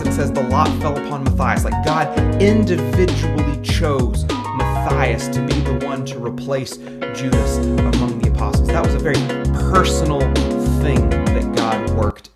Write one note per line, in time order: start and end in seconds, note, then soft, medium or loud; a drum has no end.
0.04 0.28 F#1 loud
0.04 0.11 A3 medium
0.04 2.13 C#4 medium
0.04 0.19 C#4 medium
0.04 2.14 F#4 medium
0.04 0.20 F#4 medium
0.04 0.20 A#4 medium
0.04 1.54 C#5 medium
0.04 closed hi-hat medium
0.11 2.16 A#3 medium
0.20 closed hi-hat soft
0.35 0.47 C#4 medium
0.35 0.47 F#4 medium
0.35 0.47 A#4 medium
0.35 closed hi-hat medium
0.50 0.62 F#2 medium
0.50 0.62 C#4 soft
0.50 0.62 F#4 medium
0.50 0.62 A#4 medium
0.50 closed hi-hat medium
0.65 0.89 F#1 medium
0.65 snare loud
0.65 closed hi-hat medium
0.81 0.93 C#4 medium
0.81 0.92 F#4 medium
0.81 0.92 A#4 medium
0.81 closed hi-hat medium
0.96 1.10 C#4 medium
0.96 1.11 F#4 medium
0.96 1.10 A#4 medium
0.96 closed hi-hat medium
1.11 muted clean electric guitar stroke soft
1.11 closed hi-hat soft
1.26 1.49 F#2 medium
1.26 muted clean electric guitar stroke soft
1.26 kick medium
1.26 closed hi-hat medium
1.42 muted clean electric guitar stroke soft
1.42 closed hi-hat medium
1.57 kick medium
1.57 closed hi-hat medium
1.72 1.83 F#1 medium
1.72 1.86 F#5 medium
1.72 1.86 A#5 medium
1.72 muted clean electric guitar stroke soft
1.72 closed hi-hat soft
1.87 2.02 D#5 medium
1.87 2.01 F#5 medium
1.87 muted clean electric guitar stroke soft
1.87 snare loud
1.87 closed hi-hat medium
2.02 2.31 A#4 medium
2.02 2.31 C#5 medium
2.02 muted clean electric guitar stroke soft
2.02 closed hi-hat medium
2.16 2.63 G#1 medium
2.16 3.04 G#2 medium
2.16 4.55 B3 medium
2.16 4.55 D#4 medium
2.16 2.31 D#4 medium
2.16 4.56 G#4 medium
2.16 2.31 G#4 medium
2.16 2.31 B4 medium
2.16 4.56 D#5 medium
2.16 kick medium
2.16 closed hi-hat medium
2.32 2.44 D#4 medium
2.32 2.44 G#4 medium
2.32 2.43 B4 medium
2.32 closed hi-hat soft
2.47 2.62 D#4 medium
2.47 2.62 G#4 medium
2.47 2.62 B4 medium
2.47 closed hi-hat medium
2.63 closed hi-hat soft
2.78 2.89 D#4 medium
2.78 2.89 G#4 medium
2.78 2.89 B4 medium
2.78 closed hi-hat medium
2.93 3.04 G#2 medium
2.93 3.04 D#4 medium
2.93 3.04 G#4 medium
2.93 3.04 B4 medium
2.93 kick medium
2.93 closed hi-hat medium
3.08 3.31 G#1 medium
3.08 snare loud
3.08 closed hi-hat medium
3.23 3.35 D#4 soft
3.23 3.35 G#4 medium
3.23 3.34 B4 medium
3.23 closed hi-hat medium
3.38 3.52 D#4 medium
3.38 3.53 G#4 medium
3.38 3.52 B4 medium
3.38 kick medium
3.38 closed hi-hat medium
3.54 closed hi-hat soft
3.69 3.92 G#2 medium
3.69 muted clean electric guitar stroke soft
3.69 kick medium
3.69 closed hi-hat medium
3.84 muted clean electric guitar stroke soft
3.84 closed hi-hat medium
3.99 kick medium
3.99 closed hi-hat medium
4.14 4.26 D#2 medium
4.14 muted clean electric guitar stroke soft
4.14 closed hi-hat soft
4.29 4.44 B5 soft
4.29 4.44 D#6 medium
4.29 muted clean electric guitar stroke soft
4.29 snare loud
4.29 closed hi-hat medium
4.44 4.59 A#5 medium
4.44 4.59 C#6 medium
4.44 muted clean electric guitar stroke soft
4.44 closed hi-hat medium
4.59 4.82 C2 medium
4.59 4.74 D#4 medium
4.59 4.74 G#4 medium
4.59 4.73 B4 medium
4.59 4.74 G#5 medium
4.59 4.74 B5 medium
4.59 closed hi-hat medium
4.75 4.86 D#4 medium
4.75 4.86 G#4 medium
4.75 4.86 B4 medium
4.75 5.04 F5 soft
4.75 5.04 G#5 medium
4.75 closed hi-hat soft
4.89 5.13 C#2 loud
4.89 5.77 C#3 medium
4.89 7.28 B3 medium
4.89 5.04 C#4 medium
4.89 7.28 F4 medium
4.89 5.04 F4 medium
4.89 7.29 G#4 medium
4.89 5.04 B4 medium
4.89 7.29 C#5 medium
4.89 closed hi-hat medium
5.05 closed hi-hat soft
5.20 5.31 C#4 medium
5.20 5.31 F4 medium
5.20 5.32 B4 medium
5.20 closed hi-hat medium
5.35 5.47 C#3 medium
5.35 5.47 C#4 soft
5.35 5.47 F4 medium
5.35 5.46 B4 medium
5.35 closed hi-hat medium
5.51 5.73 C#2 medium
5.51 snare loud
5.51 closed hi-hat medium
5.65 5.77 C#4 soft
5.65 5.77 F4 medium
5.65 5.77 B4 medium
5.65 closed hi-hat soft
5.80 5.95 C#4 medium
5.80 5.95 F4 medium
5.80 5.95 B4 medium
5.80 closed hi-hat medium
5.96 muted clean electric guitar stroke soft
5.96 closed hi-hat soft
6.11 muted clean electric guitar stroke soft
6.26 muted clean electric guitar stroke soft
6.56 muted clean electric guitar stroke soft
6.72 muted clean electric guitar stroke soft
6.87 muted clean electric guitar stroke soft
7.02 7.16 C#4 medium
7.02 7.16 F4 medium
7.02 7.16 B4 medium
7.17 7.29 C#4 soft
7.17 7.29 F4 medium
7.17 7.28 B4 medium
7.32 7.78 C#2 loud
7.32 8.20 C#3 medium
7.32 12.11 G#3 medium
7.32 9.71 B3 medium
7.32 12.11 B3 medium
7.32 7.60 C#4 medium
7.32 12.11 C#4 medium
7.32 12.11 F4 medium
7.32 9.71 F4 medium
7.32 7.61 F4 medium
7.32 9.71 G#4 medium
7.32 7.61 B4 medium
7.32 9.72 C#5 medium
7.32 kick loud
7.32 closed hi-hat medium
7.32 crash loud
7.48 closed hi-hat medium
7.63 muted clean electric guitar stroke soft
7.63 closed hi-hat medium
7.78 8.01 B1 medium
7.78 7.89 C#4 soft
7.78 7.89 F4 medium
7.78 7.89 B4 medium
7.78 kick medium
7.78 closed hi-hat medium
7.93 snare loud
7.93 closed hi-hat medium
7.93 tambourine medium
8.08 muted clean electric guitar stroke soft
8.08 closed hi-hat medium
8.23 8.46 C#2 medium
8.23 kick medium
8.23 closed hi-hat medium
8.38 muted clean electric guitar stroke soft
8.38 closed hi-hat soft
8.54 8.77 C#2 medium
8.54 muted clean electric guitar stroke soft
8.54 kick loud
8.54 closed hi-hat medium
8.69 8.83 C#4 medium
8.69 8.83 F4 medium
8.69 8.83 B4 medium
8.69 closed hi-hat medium
8.84 8.95 C#4 medium
8.84 8.95 F4 medium
8.84 8.96 B4 medium
8.84 kick medium
8.84 closed hi-hat medium
8.99 muted clean electric guitar stroke soft
8.99 closed hi-hat medium
9.14 9.26 C#3 loud
9.14 muted clean electric guitar stroke soft
9.14 snare loud
9.14 closed hi-hat medium
9.14 tambourine medium
9.29 9.43 C#4 medium
9.29 9.44 F4 medium
9.29 9.43 B4 medium
9.29 closed hi-hat medium
9.45 9.56 C#2 medium
9.45 muted clean electric guitar stroke soft
9.45 closed hi-hat medium
9.60 9.71 C2 medium
9.60 muted clean electric guitar stroke soft
9.60 closed hi-hat medium
9.74 10.09 C#2 loud
9.74 10.62 C#3 medium
9.74 12.11 B3 medium
9.74 10.03 C#4 medium
9.74 12.11 F4 medium
9.74 10.03 F4 loud
9.74 12.11 G#4 medium
9.74 10.03 B4 loud
9.74 12.11 C#5 medium
9.74 closed hi-hat medium
9.90 closed hi-hat medium
10.05 muted clean electric guitar stroke soft
10.05 closed hi-hat medium
10.20 10.43 C#2 medium
10.20 10.32 C#4 soft
10.20 10.32 F4 medium
10.20 10.31 B4 medium
10.20 closed hi-hat medium
10.36 muted clean electric guitar stroke soft
10.36 snare loud
10.36 closed hi-hat medium
10.36 tambourine medium
10.51 muted clean electric guitar stroke medium
10.51 closed hi-hat medium
10.66 10.96 C#2 medium
10.66 closed hi-hat medium
10.81 muted clean electric guitar stroke soft
10.81 closed hi-hat soft
10.96 11.19 D#2 medium
10.96 muted clean electric guitar stroke soft
10.96 kick loud
10.96 closed hi-hat medium
11.11 11.25 C#4 medium
11.11 11.26 F4 medium
11.11 11.25 B4 medium
11.11 closed hi-hat medium
11.26 11.37 C#4 medium
11.26 11.38 F4 medium
11.26 11.38 B4 medium
11.26 kick medium
11.26 closed hi-hat medium
11.42 closed hi-hat medium
11.57 muted clean electric guitar stroke soft
11.57 snare loud
11.57 closed hi-hat medium
11.57 tambourine medium
11.72 11.86 C#4 medium
11.72 11.86 F4 medium
11.72 11.86 B4 medium
11.72 closed hi-hat medium
11.87 12.10 F1 medium
11.87 muted clean electric guitar stroke soft
11.87 closed hi-hat medium
12.02 muted clean electric guitar stroke medium
12.02 closed hi-hat medium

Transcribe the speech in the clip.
and it says the lot fell upon Matthias. Like God individually chose Matthias to be the one to replace Judas among the apostles. That was a very personal thing that God worked